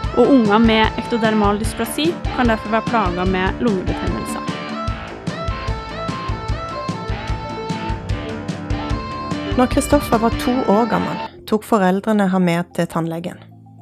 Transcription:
<<
  \new Staff \with { instrumentName = "Lead electric guitar" } { \time 4/4 \key d \dorian \tempo 4 = 149 e''8 c''8 a'8 a'2 r8 | r4. a'8 c''4 d''8 d''8~ | d''8 r4 a'8 c''4 d''8 e''8 | r4 e''8 c''8 a'8 e''8 c''8 a'8 |
e''8 c''8 a'8 a'2 r8 | r4. a'8 c''4 d''8 d''8 | d''8 d''8 c''8 d''8 a'2 | }
  \new Staff \with { instrumentName = "Overdriven electric guitar" } { \clef bass \time 4/4 \key d \dorian <a, e>8 <a, e>8 <a, e>8 <a, e a>8 <a, e>8 <a, e>8 <a, e a>8 <a, e>8 | <d a d'>8 <d a>8 <d a>8 <d a d'>8 <d a>8 <d a>8 <d a d'>8 <d a>8 | <d a>8 <d a>8 <d a>8 <d a d'>8 <d a>8 <d a>8 <d a d'>8 <d a>8 | <a, e a>8 <a, e>8 <a, e>8 <a, e a>8 <a, e>8 <a, e>8 <a, e a>8 <a, e>8 |
<a, e>8 <a, e>8 <a, e>8 <a, e a>8 <a, e>8 <a, e>8 <a, e a>8 <a, e>8 | <d a d'>8 <d a>8 <d a>8 <d a d'>8 <d a>8 <d a>8 <d a d'>8 <d a>8 | <d a>8 <d a>8 <d a>8 <d a d'>8 <d a>8 <d a>8 <d a d'>8 <d a>8 | }
  \new DrumStaff \with { instrumentName = "Drums" } \drummode { \time 4/4 <bd cymr>8 cymr8 <cymr sn>8 <bd cymr>8 <bd cymr>8 cymr8 <cymr sn>8 <bd cymr>8 | <bd cymr>8 cymr8 <cymr sn>8 <bd cymr>8 <bd cymr>8 cymr8 <cymr sn>8 <bd cymr>8 | <bd cymr>8 <bd cymr>8 <cymr sn>8 <bd cymr>8 <bd cymr>8 cymr8 <cymr sn>8 cymr8 | <bd cymr>8 cymr8 <cymr sn>8 <bd cymr>8 <bd cymr>8 cymr8 <cymr sn>8 <bd cymr>8 |
<bd cymr>8 cymr8 <cymr sn>8 <bd cymr>8 <bd cymr>8 cymr8 <cymr sn>8 <bd cymr>8 | <bd cymr>8 cymr8 <cymr sn>8 <bd cymr>8 <bd cymr>8 cymr8 <cymr sn>8 <bd cymr>8 | <bd cymr>8 <bd cymr>8 <cymr sn>8 <bd cymr>8 r4 r4 | }
>>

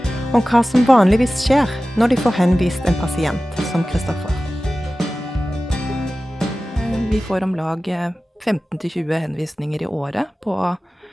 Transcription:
<<
  \new Staff \with { instrumentName = "Steel-string acoustic guitar" } { \time 4/4 \key c \lydian \tempo 4 = 85 <c e g c' e' c''>8 <g c' e' c''>8 <c e g c' e' c''>8 <g c' e' c''>16 <g c' e' c''>16 <g c' e' c''>16 <g c' e' c''>16 <g c' e' c''>8 <c e g c' e' c''>8. <g c' e' c''>16 | <d a d' fis' d''>8 <a d' fis' d''>8 <d a d' fis' d''>8 <a d' fis' d''>16 <d' fis' d''>16 <a d' fis' d''>16 <d' fis' d''>16 <a d' fis' d''>8 <d a d' fis' d''>8. <d' fis' d''>16 | <c e g c' e' c''>8 <g c' e' c''>8 <c e g c' e' c''>8 <g c' e' c''>16 <g c' e' c''>16 r2 | }
  \new Staff \with { instrumentName = "Picked electric bass" } { \clef bass \time 4/4 \key c \lydian c,4. c,8 c,4. cis,8 | d,4. fis,8 d,8 d,8 r8 d,8 | c,4. c,8 r2 | }
  \new DrumStaff \with { instrumentName = "Drums" } \drummode { \time 4/4 <hho bd>4 <hho sn>8 bd8 <hho bd>8. sn16 <hho sn>8 bd8 | <hho bd>4 <hho sn>8 bd8 <hho bd>8 bd16 sn16 <hho sn>8 bd8 | <hho bd>4 <hho sn>8 bd8 <cymc bd>4 r4 | }
>>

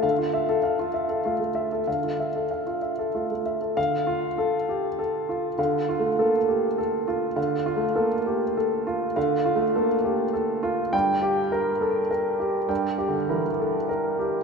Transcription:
<<
  \new Staff \with { instrumentName = "Upright piano" } { \time 3/4 \key d \minor \tempo 4 = 100 << { r2. | r2. | f''4 r2 | r2. |
r2. | r2. | g''4 r2 | r2. | } \\ { <a' f''>16 f'16 e''16 a'16 f''16 f'16 e''16 a'16 f'16 a16 e''16 a'16 | f''16 f'16 e''16 a'16 f''16 f'16 e''16 a'16 f'16 a16 e''16 a'16 | r8 f'8 a'8 g'8 a'8 f'8 | f''8 f'8 a'8 g'8 a'8 f'8 |
f''8 f'8 a'8 g'8 a'8 f'8 | f''8 f'8 a'8 g'8 a'8 f'8 | r8 g'8 bes'8 a'8 bes'8 g'8 | g''8 g'8 bes'8 a'8 bes'8 g'8 | } >> }
  \new Staff \with { instrumentName = "Upright piano" } { \clef bass \time 3/4 \key d \minor d2 a8 r8 | d2 a8 r8 | d2. | \tuplet 3/2 { d4 a8 } bes8 r4. |
\tuplet 3/2 { d4 a8 } bes8 r4. | \tuplet 3/2 { d4 a8 } bes8 r4. | g,2. | \tuplet 3/2 { g,4 d8 } e8 r4. | }
>>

